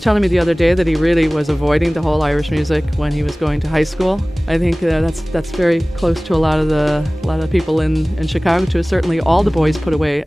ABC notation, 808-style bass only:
X:1
M:4/4
L:1/8
Q:"Swing 16ths" 1/4=167
K:Bbm
V:1 name="808-style bass" clef=bass
B,,,2 z A,,,4 z | B,,,2 z A,,,3 D,,2 | F,,,2 z E,,,4 A,,, | F,,,2 z E,,,4 z |
F,,,2 z E,,,4 z | D,,2 z _C,,3 B,, C,, | D,,2 z _C,,4 _F,, |]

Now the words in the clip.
telling me the other day that he really was avoiding the whole Irish music when he was going to high school. I think uh, that's that's very close to a lot of the a lot of people in, in Chicago too. Certainly, all the boys put away